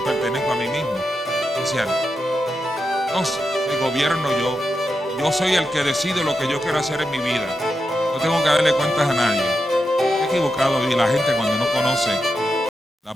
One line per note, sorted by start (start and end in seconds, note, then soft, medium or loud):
0.05 0.22 G2 medium
0.05 0.22 D3 medium
0.05 0.22 B3 medium
0.05 0.20 G4 medium
0.05 0.23 A4 medium
0.05 0.22 A5 medium
0.21 0.35 D3 soft
0.21 0.36 B3 soft
0.21 0.35 G4 medium
0.21 0.35 B4 medium
0.21 0.37 B5 medium
0.35 0.52 A2 medium
0.35 0.52 E3 medium
0.35 0.52 D4 medium
0.35 0.50 F#4 medium
0.35 0.67 A4 loud
0.35 0.65 A5 medium
0.51 0.64 E3 soft
0.51 0.66 D4 soft
0.51 0.65 F#4 soft
0.65 0.82 A2 medium
0.65 0.82 E3 medium
0.65 0.82 D4 medium
0.65 0.80 F#4 medium
0.65 0.84 B4 medium
0.65 0.84 B5 medium
0.81 0.95 E3 soft
0.81 0.96 D4 soft
0.81 0.95 F#4 soft
0.81 0.97 C5 medium
0.81 0.97 C6 medium
0.95 1.12 A2 medium
0.95 1.13 E3 medium
0.95 1.12 D4 medium
0.95 1.10 F#4 medium
0.95 1.26 D5 medium
0.95 1.25 D6 medium
1.12 1.25 E3 soft
1.12 1.26 D4 soft
1.12 1.26 F#4 medium
1.25 1.42 A2 medium
1.25 1.43 E3 medium
1.25 1.42 D4 medium
1.25 1.40 F#4 medium
1.25 1.44 D5 loud
1.25 1.44 D6 medium
1.41 1.55 E3 soft
1.41 1.56 D4 soft
1.41 1.55 F#4 soft
1.41 1.59 E5 medium
1.41 1.57 E6 medium
1.55 1.72 C3 medium
1.55 1.73 E3 medium
1.55 1.72 A3 medium
1.55 1.70 E4 medium
1.55 1.75 D5 loud
1.55 1.74 D6 medium
1.72 1.85 E3 soft
1.72 1.86 A3 soft
1.72 1.86 E4 soft
1.72 1.87 C5 loud
1.72 1.85 C6 medium
1.85 2.03 C3 medium
1.85 2.03 E3 medium
1.85 2.03 A3 medium
1.85 2.01 E4 medium
1.85 2.05 E5 medium
1.85 2.02 E6 medium
2.02 2.16 E3 soft
2.02 2.17 A3 soft
2.02 2.16 E4 soft
2.02 2.17 D5 medium
2.02 2.18 D6 medium
2.16 2.33 C3 medium
2.16 2.34 E3 medium
2.16 2.33 A3 medium
2.16 2.31 E4 medium
2.16 2.49 C5 medium
2.16 2.46 C6 medium
2.32 2.46 E3 soft
2.32 2.46 A3 soft
2.32 2.46 E4 medium
2.46 2.63 C3 medium
2.46 2.64 E3 medium
2.46 2.63 A3 medium
2.46 2.61 E4 medium
2.46 2.66 B4 medium
2.46 2.78 B5 medium
2.62 2.77 E3 soft
2.62 2.77 A3 soft
2.62 2.76 E4 medium
2.62 2.79 A5 medium
2.76 2.93 G2 medium
2.76 2.94 D3 medium
2.76 2.94 B3 medium
2.76 2.92 G4 medium
2.76 3.09 G5 loud
2.76 2.95 G6 medium
2.93 3.07 D3 soft
2.93 3.08 B3 soft
2.93 3.07 G4 medium
2.93 3.09 F#6 medium
3.07 3.24 G2 medium
3.07 3.24 D3 medium
3.07 3.24 B3 medium
3.07 3.23 G4 medium
3.07 3.26 E5 medium
3.07 3.25 E6 medium
3.24 3.37 D3 soft
3.24 3.38 B3 soft
3.24 3.37 G4 soft
3.24 3.40 D5 medium
3.24 3.39 D6 medium
3.37 3.54 G2 medium
3.37 3.55 D3 medium
3.37 3.55 B3 medium
3.37 3.53 G4 medium
3.37 3.56 E5 loud
3.37 3.54 E6 medium
3.53 3.68 B3 soft
3.53 3.68 G4 medium
3.53 3.68 D5 loud
3.53 3.67 D6 medium
3.58 3.67 D3 soft
3.67 3.84 G2 medium
3.67 3.85 D3 medium
3.67 3.84 B3 medium
3.67 3.82 G4 medium
3.67 3.87 D5 medium
3.67 3.86 D6 medium
3.84 3.97 D3 soft
3.84 3.97 B3 soft
3.84 3.98 G4 medium
3.84 4.00 E5 medium
3.84 4.00 E6 medium
3.97 4.14 G2 medium
3.97 4.15 D3 medium
3.97 4.14 B3 medium
3.97 4.13 G4 medium
3.97 4.28 D5 medium
3.97 4.28 D6 medium
4.14 4.27 D3 soft
4.14 4.28 B3 soft
4.14 4.28 G4 soft
4.27 4.44 G2 medium
4.27 4.45 D3 medium
4.27 4.44 B3 medium
4.27 4.42 G4 medium
4.27 4.47 D5 medium
4.27 4.44 D6 medium
4.43 4.57 D3 soft
4.43 4.58 B3 soft
4.43 4.58 G4 soft
4.43 4.59 B4 medium
4.57 4.74 G2 medium
4.57 4.75 D3 medium
4.57 4.74 B3 medium
4.57 4.72 G4 medium
4.57 4.75 D5 medium
4.57 4.74 D6 medium
4.73 4.87 D3 soft
4.73 4.88 B3 soft
4.73 4.88 G4 medium
4.73 4.88 D5 loud
4.73 4.90 D6 medium
4.86 5.05 G2 medium
4.86 5.05 D3 medium
4.86 5.05 B3 medium
4.86 5.03 G4 medium
4.86 4.92 C5 medium
4.86 5.00 B5 medium
4.91 5.06 B4 medium
5.01 5.18 G4 soft
5.01 5.06 A5 medium
5.05 5.18 D3 soft
5.05 5.19 B3 soft
5.05 5.19 B4 medium
5.05 5.20 B5 medium
5.18 5.35 A2 medium
5.18 5.35 E3 medium
5.18 5.35 D4 medium
5.18 5.52 F#4 medium
5.18 5.33 F#4 medium
5.18 5.50 F#5 medium
5.34 5.48 E3 soft
5.34 5.48 D4 soft
5.34 5.48 F#4 medium
5.48 5.65 A2 medium
5.48 5.66 E3 medium
5.48 5.65 D4 medium
5.48 5.63 F#4 medium
5.48 5.68 A4 medium
5.48 5.64 A5 medium
5.65 5.78 E3 soft
5.65 5.79 D4 soft
5.65 5.79 F#4 soft
5.65 5.83 C5 medium
5.65 5.80 C6 medium
5.78 5.95 A2 medium
5.78 5.96 E3 medium
5.78 5.96 D4 medium
5.78 5.94 F#4 medium
5.78 6.10 D5 medium
5.78 6.08 D6 medium
5.95 6.08 E3 soft
5.95 6.09 D4 soft
5.95 6.09 F#4 medium
6.09 6.26 A2 medium
6.09 6.26 E3 medium
6.09 6.26 D4 medium
6.09 6.24 F#4 medium
6.09 6.29 D5 medium
6.09 6.27 D6 medium
6.25 6.38 E3 soft
6.25 6.40 D4 soft
6.25 6.39 F#4 soft
6.25 6.42 E5 medium
6.25 6.41 E6 medium
6.39 6.56 C3 medium
6.39 6.56 E3 medium
6.39 6.55 A3 medium
6.39 6.54 E4 medium
6.39 6.57 C5 medium
6.39 6.58 C6 medium
6.55 6.68 E3 soft
6.55 6.69 A3 soft
6.55 6.69 E4 soft
6.55 6.72 A4 medium
6.55 6.72 A5 medium
6.69 6.86 C3 medium
6.69 6.86 E3 medium
6.69 6.86 A3 medium
6.69 6.84 E4 medium
6.69 6.87 G4 medium
6.69 6.99 G5 medium
6.85 6.99 E3 soft
6.85 7.00 A3 soft
6.85 6.99 E4 soft
6.85 7.02 A4 medium
6.98 7.16 G2 medium
6.98 7.16 E3 medium
6.98 7.17 B3 medium
6.98 7.15 F#4 medium
6.98 7.16 B4 medium
6.98 7.19 B5 medium
7.16 7.29 E3 soft
7.16 7.30 B3 soft
7.16 7.30 F#4 soft
7.16 7.32 D5 medium
7.16 7.31 D6 medium
7.29 7.46 G2 medium
7.29 7.47 E3 medium
7.29 7.46 B3 medium
7.29 7.44 F#4 medium
7.29 7.46 E5 medium
7.29 7.46 E6 medium
7.45 7.58 E3 soft
7.45 7.60 B3 soft
7.45 7.59 F#4 soft
7.45 7.59 E5 medium
7.45 7.59 E6 medium
7.59 7.76 A2 medium
7.59 7.76 E3 medium
7.59 7.76 C4 medium
7.59 7.74 E4 loud
7.59 7.72 A4 loud
7.59 7.69 A5 medium
7.70 7.81 B4 medium
7.75 7.88 E3 soft
7.75 7.90 C4 soft
7.75 7.89 E4 soft
7.75 7.91 A5 medium
7.79 7.89 A4 loud
7.88 8.06 A2 medium
7.88 8.06 E3 medium
7.88 8.06 C4 medium
7.88 8.04 E4 medium
7.88 8.18 C5 medium
7.88 8.21 C6 medium
8.06 8.19 E3 soft
8.06 8.20 C4 soft
8.06 8.19 E4 medium
8.19 8.36 A2 medium
8.19 8.36 E3 medium
8.19 8.37 C4 medium
8.19 8.35 E4 medium
8.19 8.27 E5 medium
8.19 8.29 E6 medium
8.27 8.50 D5 loud
8.27 8.51 D6 medium
8.36 8.50 E3 soft
8.36 8.50 C4 soft
8.36 8.49 E4 medium
8.49 8.66 A2 medium
8.49 8.67 E3 medium
8.49 8.66 C4 medium
8.49 8.81 C5 loud
8.49 8.81 C6 medium
8.53 8.64 E4 medium
8.65 8.80 E3 soft
8.65 8.80 C4 medium
8.65 8.79 E4 medium
8.79 8.96 A2 medium
8.79 8.96 F3 medium
8.79 8.96 C4 medium
8.79 8.94 F4 loud
8.79 9.08 D5 medium
8.79 9.09 D6 loud
8.95 9.08 F3 soft
8.95 9.09 C4 medium
8.95 9.09 F4 medium
9.08 9.25 A2 medium
9.08 9.26 F3 medium
9.08 9.26 C4 medium
9.08 9.24 F4 medium
9.08 9.40 E5 loud
9.08 9.43 E6 medium
9.25 9.38 F3 soft
9.25 9.39 C4 soft
9.25 9.39 F4 medium
9.38 9.55 A2 medium
9.38 9.56 F3 medium
9.38 9.56 C4 medium
9.38 9.54 F4 medium
9.38 9.67 D5 loud
9.38 9.71 D6 loud
9.55 9.69 F3 soft
9.55 9.70 C4 soft
9.55 9.69 F4 medium
9.68 9.85 A2 medium
9.68 9.86 F3 medium
9.68 9.86 C4 medium
9.68 9.84 C5 loud
9.68 9.85 C6 medium
9.72 9.84 F4 medium
9.85 9.99 F3 soft
9.85 9.99 C4 medium
9.85 9.98 F4 medium
9.85 10.00 C5 medium
9.85 10.01 C6 medium
9.98 10.15 G2 medium
9.98 10.15 E3 loud
9.98 10.15 C4 medium
9.98 10.13 E4 medium
9.98 10.27 G4 loud
9.98 10.30 G5 loud
10.14 10.28 E3 medium
10.14 10.29 C4 medium
10.14 10.28 E4 medium
10.27 10.44 G2 medium
10.27 10.45 E3 medium
10.27 10.45 C4 medium
10.27 10.43 E4 medium
10.27 10.56 C5 medium
10.27 10.60 C6 medium
10.44 10.57 E3 soft
10.44 10.58 C4 soft
10.44 10.58 E4 medium
10.57 10.74 G2 medium
10.57 10.75 E3 medium
10.57 10.74 C4 medium
10.57 10.73 E4 medium
10.57 10.65 E5 loud
10.57 10.68 E6 medium
10.66 10.89 D5 medium
10.66 10.89 D6 loud
10.74 10.87 E3 soft
10.74 10.88 C4 soft
10.74 10.87 E4 medium
10.87 11.04 G2 medium
10.87 11.04 E3 medium
10.87 11.04 C4 medium
10.87 11.02 E4 medium
10.87 11.19 C5 loud
10.87 11.17 C6 medium
11.04 11.18 E3 soft
11.04 11.18 C4 medium
11.04 11.17 E4 medium
11.17 11.34 A2 medium
11.17 11.34 D3 medium
11.17 11.34 A3 medium
11.17 11.32 F4 loud
11.17 11.41 D5 loud
11.17 11.40 D6 loud
11.33 11.47 D3 soft
11.33 11.48 A3 soft
11.33 11.47 F4 medium
11.42 11.49 E5 medium
11.47 11.63 A2 medium
11.47 11.64 D3 medium
11.47 11.63 A3 medium
11.47 11.61 F4 medium
11.47 11.77 D5 loud
11.47 11.78 D6 medium
11.63 11.76 D3 soft
11.63 11.77 A3 soft
11.63 11.76 F4 medium
11.76 11.93 A2 medium
11.76 11.93 D3 medium
11.76 11.93 A3 loud
11.76 11.91 F4 medium
11.76 12.07 F5 loud
11.76 12.09 F6 loud
11.92 12.06 D3 soft
11.92 12.07 A3 medium
11.92 12.06 F4 medium
12.05 12.22 A2 medium
12.05 12.23 D3 medium
12.05 12.22 A3 medium
12.05 12.20 F4 medium
12.05 12.22 E5 loud
12.05 12.22 E6 medium
12.22 12.36 D3 soft
12.22 12.36 A3 medium
12.22 12.35 F4 medium
12.22 12.35 D5 loud
12.22 12.38 D6 medium
12.35 12.52 A2 medium
12.35 12.53 E3 medium
12.35 12.52 C4 medium
12.35 12.51 E4 medium
12.35 12.67 A4 loud
12.35 12.68 A5 loud
12.52 12.65 E3 soft
12.52 12.66 C4 medium
12.52 12.65 E4 medium
12.64 12.69 A2 medium
12.64 12.69 C5 medium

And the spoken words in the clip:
pertenezco a mí mismo. Decían, Dios me gobierno yo. Yo soy el que decido lo que yo quiero hacer en mi vida. No tengo que darle cuentas a nadie. Qué equivocado y la gente cuando no conoce la